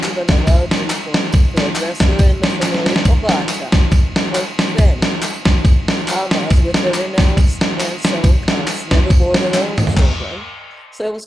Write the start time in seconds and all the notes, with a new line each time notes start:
0.03 clap, ride, tambourine
0.28 kick, snare, ride, tambourine
0.47 kick, ride, tambourine
0.71 snare, ride, tambourine
0.90 clap, ride, tambourine
1.14 snare, ride, tambourine
1.32 kick, ride, tambourine
1.56 snare, ride, tambourine
1.75 clap, ride, tambourine
2.00 kick, snare, ride, tambourine
2.19 kick, ride, tambourine
2.43 snare, ride, tambourine
2.62 snare, clap, ride, tambourine
2.74 snare
2.86 snare, ride, tambourine
2.96 snare
3.05 kick, ride, tambourine
3.29 snare, ride, tambourine
3.48 clap, ride, tambourine
3.72 kick, snare, ride, tambourine
3.91 kick, ride, tambourine
4.16 snare, ride, tambourine
4.35 clap, ride, tambourine
4.59 snare, ride, tambourine
4.78 kick, ride, tambourine
5.02 snare, ride, tambourine
5.22 clap, ride, tambourine
5.45 kick, snare, ride, tambourine
5.65 kick, ride, tambourine
5.88 snare, ride, tambourine
6.07 clap, ride, tambourine
6.31 snare, ride, tambourine
6.50 kick, ride, tambourine
6.74 snare, ride, tambourine
6.94 clap, ride, tambourine
7.18 kick, snare, ride, tambourine
7.37 kick, ride, tambourine
7.61 snare, ride, tambourine
7.80 clap, ride, tambourine
8.05 snare, ride, tambourine
8.24 kick, ride, tambourine
8.48 snare, ride, tambourine
8.67 clap, ride, tambourine
8.91 kick, snare, ride, tambourine
9.10 kick, ride, tambourine
9.34 snare, ride, tambourine
9.53 snare, clap, ride, tambourine
9.78 mid tom, ride, tambourine
9.87 floor tom
9.96 kick, clap, crash